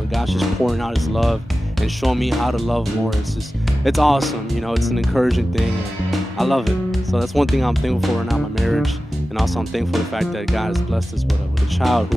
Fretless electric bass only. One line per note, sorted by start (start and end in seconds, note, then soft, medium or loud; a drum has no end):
0.00 0.19 C#2 medium
0.28 0.50 F#2 medium
0.69 0.79 F#1 medium
0.82 muted fretless electric bass stroke soft
0.96 1.07 D#2 medium
1.09 1.31 F1 medium
1.51 1.72 G#1 medium
1.78 1.88 A1 medium
2.05 muted fretless electric bass stroke soft
2.17 2.59 C#2 medium
2.59 2.88 A1 medium
2.87 3.08 A2 medium
3.28 3.38 G#1 medium
3.54 3.65 A1 medium
3.68 4.00 C#2 medium
4.09 4.31 C#3 medium
4.50 4.61 C#2 medium
4.64 muted fretless electric bass stroke soft
4.77 4.87 A#2 medium
4.91 5.12 B1 medium
5.31 5.52 F2 medium
5.58 5.80 F#2 medium
5.99 6.21 F#2 medium
6.40 6.51 F#3 medium
6.67 6.99 F#3 medium
7.08 7.19 F#2 medium
7.35 7.49 D#2 medium
7.49 7.81 D2 medium
7.90 8.22 F#2 medium
8.31 8.41 D3 medium
8.58 8.69 F#2 medium
8.71 8.82 D3 medium
8.99 muted fretless electric bass stroke soft
9.12 9.23 D2 medium
9.39 9.61 F2 medium
9.80 10.02 F2 medium
10.20 10.31 F3 medium
10.48 10.81 F3 medium
10.89 11.00 F2 medium
11.16 11.30 C2 medium
11.30 11.62 C#2 medium
11.71 12.03 F2 medium
12.12 12.15 C#3 medium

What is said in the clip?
and God's just pouring out His love and showing me how to love more. It's just, it's awesome. You know, it's an encouraging thing, and I love it. So that's one thing I'm thankful for right now, my marriage, and also I'm thankful for the fact that God has blessed us with a with a child who